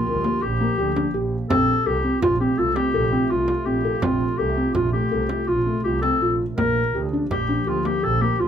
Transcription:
Already playing: analog synth pad F3 A#3 G4, clarinet F4
0.06 double bass D2, felt piano A#4
0.24 felt piano A#3, frame drum
0.42 double bass A#1, clarinet G4, felt piano G4
0.60 felt piano A#3
0.78 double bass D2, felt piano G4
0.96 felt piano D4, frame drum
1.14 double bass A#1, felt piano G4, frame drum
1.49 double bass A#1, analog synth pad C3 A3 F4, felt piano C4, clarinet A4, frame drum
1.86 double bass C2, clarinet G4, felt piano A4
2.04 felt piano C4
2.22 double bass A#1, clarinet F4, felt piano F4, frame drum
2.40 felt piano C4, clarinet G4
2.58 double bass C2, felt piano F4, clarinet A4
2.76 felt piano C4, clarinet G4, frame drum
2.94 double bass A#1, felt piano A4
3.12 felt piano C4
3.30 double bass C2, felt piano F4, clarinet F4
3.48 frame drum
3.66 double bass A#1, felt piano C4, clarinet G4, frame drum
3.84 felt piano A4
4.02 double bass A#1, felt piano C4, clarinet F4, frame drum
4.21 frame drum
4.38 double bass C2, clarinet G4, felt piano A4
4.57 felt piano C4
4.75 double bass A#1, clarinet F4, felt piano F4, frame drum
4.93 felt piano A3, clarinet G4
5.11 double bass C2, felt piano A4
5.29 felt piano A3, frame drum
5.48 double bass A#1, felt piano F4, clarinet F4
5.66 felt piano A3
5.84 double bass C2, felt piano F4, clarinet G4
6.02 felt piano C4, clarinet A4, frame drum
6.21 double bass A#1, felt piano F4
6.57 double bass A#1, analog synth pad F3 A#3 G4, felt piano A#3, clarinet A#4, frame drum
6.95 double bass D2, felt piano G4
7.13 felt piano D4
7.31 double bass A#1, felt piano G4, clarinet G4, frame drum
7.49 felt piano D4
7.67 double bass D2, clarinet F4, felt piano G4
7.85 felt piano A#3, clarinet G4, frame drum
8.03 double bass A#1, felt piano G4, clarinet A4
8.21 felt piano A#3, clarinet G4
8.39 double bass D2, felt piano F4, clarinet F4

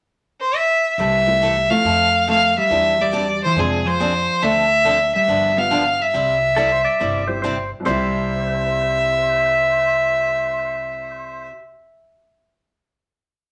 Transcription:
0.40 fiddle C5
0.56 fiddle E5
0.98 upright bass C2, steel-string acoustic guitar C3 E3 A3 E4 A4, hollow-body jazz guitar G3, fiddle E5
1.26 upright piano G3 A3 C4 E4
1.42 steel-string acoustic guitar C3 E3 A3 E4 A4
1.70 upright piano F3 A3 C4 E4, hollow-body jazz guitar A3, fiddle F5
1.84 upright bass F2, steel-string acoustic guitar F3 C4 E4 A4
2.27 steel-string acoustic guitar F3 C4 E4 A4, hollow-body jazz guitar A3, fiddle F5
2.58 hollow-body jazz guitar G3, fiddle E5
2.70 upright bass E2, steel-string acoustic guitar E3 C4 D4 G4, upright piano G3 C4 D4 E4
3.01 hollow-body jazz guitar G3, fiddle D5
3.12 steel-string acoustic guitar E3 C4 D4 G4
3.44 hollow-body jazz guitar E3, fiddle C5
3.55 upright bass F2, hollow-body jazz guitar C3, steel-string acoustic guitar F3 C4 D4 G#4, upright piano G#3 C4 D4 F4, fiddle G#4
3.86 hollow-body jazz guitar F3, fiddle C5
4.00 steel-string acoustic guitar F3 C4 D4 G#4
4.42 upright bass D2, steel-string acoustic guitar D3 F3 C4 D4 A4, hollow-body jazz guitar A3, fiddle E5
4.84 steel-string acoustic guitar D3 F3 C4 D4 A4
5.14 hollow-body jazz guitar G3, fiddle E5
5.28 upright bass G1, steel-string acoustic guitar D3 F3 B3 D4 G4
5.56 upright piano G3 B3 D4 F4, hollow-body jazz guitar B3, fiddle F5
5.71 steel-string acoustic guitar D3 F3 B3 D4 G4
6.00 hollow-body jazz guitar G3, fiddle E5
6.14 upright bass C2, steel-string acoustic guitar C3 G3 C4 E4 G4
6.56 steel-string acoustic guitar C3 G3 C4 E4 G4, electric slide guitar A4
6.72 electric slide guitar C5
6.85 electric slide guitar D5
7.00 upright bass G1, steel-string acoustic guitar C3 G3 C4 E4 G4
7.28 upright piano G3 C4 E4 G4, electric slide guitar C5
7.42 steel-string acoustic guitar C3 G3 C4 E4 G4, electric slide guitar C5
7.80 upright piano C2 C3
7.85 upright bass C2, steel-string acoustic guitar C3 G3 C4 E4 G4, hollow-body jazz guitar G3, upright piano G3, electric slide guitar C5, fiddle E5
7.90 upright piano E4 G4

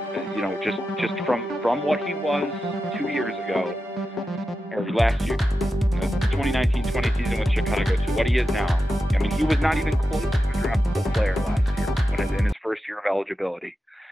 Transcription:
Already playing: synth texture G3, string section G4 D5 G5, downlifter
0.06 closed hi-hat
0.16 high bongo
0.27 acid bass G3
0.37 acid bass G4
0.47 closed hi-hat
0.68 acid bass G3
0.78 high bongo
0.88 acid bass G3, closed hi-hat
0.99 acid bass F3
1.09 acid bass G3
1.19 acid bass F3
1.29 acid bass G#3, high bongo
1.50 acid bass D4
1.57 string section F5
1.70 closed hi-hat
1.91 acid bass G3, high bongo
2.01 acid bass G4
2.12 closed hi-hat
2.32 acid bass G3, closed hi-hat
2.42 high bongo
2.53 acid bass G3
2.63 acid bass F3
2.73 acid bass G3
2.83 acid bass F3
2.94 acid bass G#3, closed hi-hat
3.04 high bongo
3.14 acid bass D4, closed hi-hat
3.35 closed hi-hat
3.45 closed hi-hat
3.55 acid bass G3, high bongo
3.66 acid bass G4
3.76 closed hi-hat
3.86 closed hi-hat
3.96 acid bass G3, closed hi-hat
4.07 closed hi-hat
4.17 acid bass G3, closed hi-hat, high bongo
4.27 acid bass F3, closed hi-hat
4.38 acid bass G3, closed hi-hat
4.48 acid bass F3, closed hi-hat
4.79 snare
4.89 snare
4.99 synth texture G3, kick, closed hi-hat
5.09 analog synth bass G1, clap, closed hi-hat
5.20 analog synth bass G1, acid bass G3, open hi-hat
5.30 analog synth bass G1, acid bass G4, closed hi-hat, high bongo
5.40 kick, clap, closed hi-hat
5.51 analog synth bass G1, closed hi-hat
5.61 analog synth bass G1, acid bass G3, open hi-hat, high bongo
5.71 analog synth bass G1, closed hi-hat
5.81 acid bass G3, kick, closed hi-hat
5.92 analog synth bass G1, acid bass F3, closed hi-hat
6.00 analog synth bass G1, acid bass G3, string section G5, open hi-hat, high bongo
6.12 analog synth bass G1, acid bass F3, closed hi-hat
6.22 acid bass G#3, kick, clap, closed hi-hat
6.33 analog synth bass G2, closed hi-hat, high bongo
6.43 analog synth bass G1, acid bass D4, open hi-hat
6.53 analog synth bass G1, closed hi-hat
6.64 kick, closed hi-hat
6.74 analog synth bass G1, closed hi-hat, high bongo
6.84 analog synth bass F1, acid bass G3, open hi-hat
6.94 analog synth bass G1, acid bass G4, closed hi-hat
7.05 kick, clap, closed hi-hat, high bongo
7.15 analog synth bass G1, closed hi-hat
7.25 analog synth bass G1, acid bass G3, open hi-hat
7.36 analog synth bass G1, closed hi-hat
7.46 acid bass G3, kick, closed hi-hat, high bongo
7.56 analog synth bass G1, acid bass F3, closed hi-hat
7.66 analog synth bass G1, acid bass G3, open hi-hat
7.77 analog synth bass G1, acid bass F3, closed hi-hat, high bongo
7.87 acid bass G#3, kick, clap, closed hi-hat
7.97 analog synth bass G1, closed hi-hat
8.07 analog synth bass G1, acid bass D4, open hi-hat
8.18 analog synth bass G1, closed hi-hat, high bongo
8.28 kick, closed hi-hat
8.38 analog synth bass G1, clap, closed hi-hat
8.48 analog synth bass G1, acid bass G3, open hi-hat, high bongo
8.59 analog synth bass G1, acid bass G4, closed hi-hat
8.69 kick, clap, closed hi-hat
8.79 analog synth bass G1, closed hi-hat
8.90 analog synth bass G1, acid bass G3, open hi-hat, high bongo
9.00 analog synth bass G1, closed hi-hat
9.10 acid bass G3, kick, closed hi-hat
9.20 analog synth bass G1, acid bass F3, closed hi-hat, high bongo
9.31 analog synth bass G1, acid bass G3, open hi-hat
9.41 analog synth bass G1, acid bass F3, closed hi-hat
9.51 acid bass G#3, kick, clap, closed hi-hat
9.62 analog synth bass G2, closed hi-hat, high bongo
9.72 analog synth bass G1, acid bass D4, open hi-hat
9.82 analog synth bass G1, closed hi-hat
9.92 kick, closed hi-hat, high bongo
10.03 analog synth bass G1, closed hi-hat
10.13 analog synth bass F1, acid bass G3, open hi-hat
10.23 analog synth bass G1, acid bass G4, closed hi-hat
10.33 kick, clap, closed hi-hat, high bongo
10.44 analog synth bass G1, closed hi-hat
10.54 analog synth bass G1, acid bass G3, open hi-hat
10.64 analog synth bass G1, closed hi-hat, high bongo
10.75 acid bass G3, kick, closed hi-hat
10.85 analog synth bass G1, acid bass F3, closed hi-hat
10.95 analog synth bass G2, acid bass G4, open hi-hat
11.05 analog synth bass G1, acid bass G3, closed hi-hat, high bongo
11.16 acid bass G3, kick, clap, closed hi-hat
11.26 analog synth bass G1, closed hi-hat
11.36 analog synth bass G1, acid bass G3, open hi-hat, high bongo
11.46 analog synth bass G1, acid bass G#3, closed hi-hat
11.57 kick, closed hi-hat
11.67 analog synth bass G1, clap, closed hi-hat
11.77 analog synth bass G1, acid bass G3, open hi-hat
11.88 analog synth bass G1, acid bass G4, closed hi-hat, high bongo
11.98 kick, clap, closed hi-hat
12.08 analog synth bass G1, closed hi-hat
12.18 analog synth bass G1, acid bass G3, open hi-hat, high bongo
12.29 analog synth bass G1, closed hi-hat
12.39 acid bass G3, kick, closed hi-hat
12.49 analog synth bass G1, acid bass F3, closed hi-hat

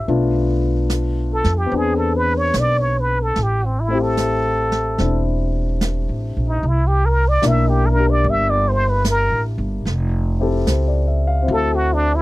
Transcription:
0.07 upright bass B1, grand piano A3 B3 D4 F4, brush sweep
0.90 snare, hi-hat pedal
1.34 muted trumpet A4
1.44 upright bass F2, snare
1.58 muted trumpet G4
1.66 grand piano B3 C4
1.72 upright bass E2, grand piano D4, brush sweep
1.78 grand piano G#4, muted trumpet G#4
1.97 muted trumpet A4
2.17 muted trumpet B4
2.37 muted trumpet C#5
2.54 upright bass B1, snare, hi-hat pedal
2.60 muted trumpet D5
2.81 muted trumpet C#5
3.01 muted trumpet B4
3.23 muted trumpet A4
3.36 upright bass A1, brush sweep, snare
3.43 muted trumpet G4
3.65 muted trumpet C4
3.80 muted trumpet E4
3.88 grand piano A3 C4
3.92 grand piano E4 G4
4.02 muted trumpet A4
4.17 snare, hi-hat pedal
4.72 snare
4.98 upright bass E1, grand piano C4 D4 E4, brush sweep, snare
5.81 snare, hi-hat pedal
6.09 upright bass A1
6.37 upright bass A#1
6.48 muted trumpet D#4
6.62 upright bass C2, brush sweep
6.69 muted trumpet E4
6.88 muted trumpet G4
7.06 muted trumpet A#4
7.29 muted trumpet D5
7.42 upright bass B1, grand piano A#3 D4 E4 A#4, snare, hi-hat pedal
7.48 muted trumpet E5
7.69 muted trumpet G4
7.86 muted trumpet A#4
7.96 grand piano D4 G4
8.10 muted trumpet D5
8.24 upright bass G1, brush sweep
8.30 muted trumpet E5
8.51 muted trumpet D5
8.69 muted trumpet C5
8.90 muted trumpet B4
9.05 snare, hi-hat pedal
9.11 muted trumpet A#4
9.31 upright bass A1
9.58 upright bass G1
9.85 upright bass F1, brush sweep, snare
10.40 grand piano C4 E4 G4 A4
10.67 upright bass C#2, grand piano C5, snare, hi-hat pedal
10.88 grand piano D5
11.08 grand piano E5
11.27 grand piano F5
11.42 grand piano C4 E4
11.48 upright bass D2, grand piano F#4, brush sweep
11.53 muted trumpet A4, grand piano A4
11.75 muted trumpet F#4
11.94 muted trumpet D4
12.16 muted trumpet E4

